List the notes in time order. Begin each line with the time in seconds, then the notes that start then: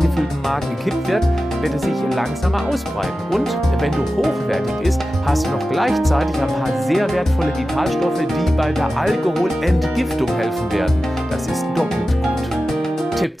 Already playing: D#4
0.01 F2 F3, pandeiro, shaker, surdo
0.17 F3 G#3 C#4 C#5 F5 A#5, pandeiro, tamborim, shaker
0.29 G#4 C#5 F5 A#5, pandeiro, shaker
0.44 A#2 C#5 F5 A#5, pandeiro, tamborim, shaker, surdo
0.61 C3 G3 A#3 E4 A#4 C5 E5, pandeiro, tamborim, shaker, surdo
0.77 C3, pandeiro, shaker
0.90 E4 A#4 C5 E5, pandeiro, tamborim, shaker, surdo
1.04 G3 A#3 E4 F4 A#4 C5 E5, pandeiro, tamborim, shaker
1.22 G2 C3, pandeiro, shaker, surdo
1.37 A#4 C5 E5, pandeiro, tamborim, shaker
1.51 G3 A#3 E4 A#4 C5 E5, pandeiro, tamborim, shaker
1.65 C#4 A#4 C5 E5, pandeiro, shaker, surdo
1.81 C3 G3 A#3 C4 E4 A#4 C5 E5, pandeiro, tamborim, shaker, surdo
1.98 G3 A#3 E4, pandeiro, shaker
2.11 G3 A#3 E4 A#4 C5 E5, pandeiro, tamborim, shaker
2.25 A#3 E4 A#4 C5 E5, pandeiro, shaker, surdo
2.42 G3, pandeiro, shaker, surdo
2.58 G3 A#3 E4 A#4 C5 E5, pandeiro, tamborim, shaker
2.71 E4 A#4 C5 E5, pandeiro, shaker
2.85 E3 A#4 C5 E5, pandeiro, tamborim, shaker, surdo
3.02 F2 D#3 F3 G#3 C4 F4 G#4 C5 D#5, pandeiro, tamborim, shaker, surdo
3.19 F3, pandeiro, shaker
3.31 G#3 F4 G#4 C5 D#5, pandeiro, tamborim, surdo
3.46 D#3 G#3 A#3 C4 F4 G#4 C5 D#5, pandeiro, tamborim, shaker
3.63 C3 F3, pandeiro, shaker, surdo
3.79 G#4 C5 D#5, pandeiro, tamborim, shaker
3.92 D#3 G#3 C4 F4 G#4 C5 D#5, pandeiro, tamborim
4.06 G#4 C5 D#5, pandeiro, shaker, surdo
4.23 F2 C3 D#3 G#3 C4 F4 G#4 C5 D#5, pandeiro, tamborim, shaker, surdo
4.39 D#3 G#3 C4, pandeiro, shaker
4.52 D#3 G#3 C4 F4 G#4 C5 D#5, pandeiro, tamborim
4.67 F4 G#4 C5 D#5, pandeiro, shaker, surdo
4.83 C3 C4, pandeiro, shaker, surdo
4.99 D#3 G#3 C4 G#4 C5 D#5, pandeiro, tamborim, shaker
5.13 F4 G#4 C5 D#5, surdo, pandeiro
5.27 D#3 D#4 G#4 C5 D#5, pandeiro, shaker, surdo
5.44 G#2 G3 C4 D#4 F4 G4 C5 D#5 G#5, pandeiro, tamborim, shaker, surdo
5.61 pandeiro, tamborim, shaker
5.73 G4 C5 D#5 G#5, pandeiro
5.87 G3 G#3 C4 D#4 G4 C5 D#5 G#5, pandeiro, tamborim, shaker, surdo
6.05 D#3, pandeiro, shaker, surdo
6.21 C5 D#5 G#5, pandeiro, tamborim, shaker
6.34 G3 C4 C#4 D#4 G4 C5 D#5 G#5, pandeiro, tamborim, shaker
6.48 C3 C5 D#5 G#5, pandeiro, shaker, surdo
6.65 C#3 F3 G#3 C4 F4 C5 C#5 F5, pandeiro, shaker, surdo
6.82 pandeiro, shaker
6.94 F3 G#3 C4 F4 C5 C#5 F5, pandeiro, tamborim, shaker
7.09 C#3 F4 C5 C#5 F5, pandeiro, tamborim, shaker, surdo
7.26 G#2 D3 C4, pandeiro, shaker, surdo
7.41 F3 G#3 C4 C5 C#5 F5, pandeiro, tamborim, shaker
7.54 F4 C5 C#5 F5, pandeiro
7.69 D#4 C5 C#5 F5, pandeiro, tamborim, shaker, surdo
7.86 D#3 A#3 C#4 D#4 F4 G4 C#5 D#5, pandeiro, tamborim, shaker, surdo
8.02 pandeiro, tamborim, shaker
8.15 D#4 G4 C#5 D#5, pandeiro, shaker
8.29 D#3 A#3 C#4 D#4 G4 C#5 D#5, pandeiro, tamborim, shaker, surdo
8.46 A#2, pandeiro, shaker, surdo
8.62 G4 C#5 D#5, pandeiro, tamborim, shaker
8.75 A#3 C#4 D#4 G4 C#5 D#5, pandeiro, tamborim, shaker
8.89 A#2 G4 C#5 D#5, pandeiro, shaker, surdo
9.06 D#3 B3 D#4 F#4 A#4 B4 D#5, pandeiro, shaker, surdo
9.23 pandeiro, shaker
9.35 A#3 D#4 F#4 A#4 B4 D#5, pandeiro, tamborim
9.49 D#3 D#4 A#4 B4 D#5, pandeiro, tamborim, shaker, surdo
9.67 D#3 B3, pandeiro, shaker, surdo
9.82 B3 F#4 A#4 B4 D#5, pandeiro, tamborim, shaker
9.96 D#4 A#4 B4 D#5, pandeiro, shaker
10.09 D#4 A#4 B4 D#5, pandeiro, tamborim, shaker, surdo
10.27 F3 C4 D#4 F4 A4 C5 D#5, pandeiro, tamborim, shaker, surdo
10.43 pandeiro, tamborim, shaker
10.56 C4 D#4 F4 A4 C5 D#5, pandeiro, shaker, surdo
10.70 F3 D#4 F4 A4 C5 D#5, pandeiro, tamborim, shaker, surdo
10.87 C3, pandeiro, shaker, surdo
11.02 C4 D#4 A4 C5 D#5, pandeiro, tamborim, shaker
11.16 F4 A4 C5 D#5, pandeiro, tamborim
11.30 C3 A#3 C#4 G#4 A4 C5 D#5, pandeiro, shaker, surdo
11.47 F3 C4 A#4 C#5 F5 G#5, pandeiro, shaker, surdo
11.64 pandeiro, shaker
11.77 G#3 A#3 C#4 G#4 A#4 C#5 F5 G#5, pandeiro, tamborim, shaker
11.91 F3 A#4 C#5 F5 G#5, pandeiro, tamborim, shaker, surdo
12.08 A#2 F3 C4, pandeiro, shaker, surdo
12.24 A#3 C#4 G#4 C#5 F5 G#5, pandeiro, tamborim, shaker
12.37 A#4 C#5 F5 G#5, pandeiro, shaker
12.46 F4
12.51 G3 A#3 D#4 C#5 F5 G#5, pandeiro, tamborim, shaker, surdo
12.68 D#3 G4 A#4 D#5 G5, pandeiro, tamborim, shaker, surdo
12.85 pandeiro, tamborim, shaker
12.97 F4 G4 A#4 D#5 G5, pandeiro, shaker
13.11 D#3 G3 A#3 D#4 G4 A#4 D#5 G5, pandeiro, tamborim, shaker, surdo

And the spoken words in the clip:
gefüllten Magen gekippt wird, wird er sich langsamer ausbreiten. Und wenn du hochwertig isst, hast du noch gleichzeitig ein paar sehr wertvolle Vitalstoffe, die bei der Alkoholentgiftung helfen werden. Das ist doppelt gut. Tipp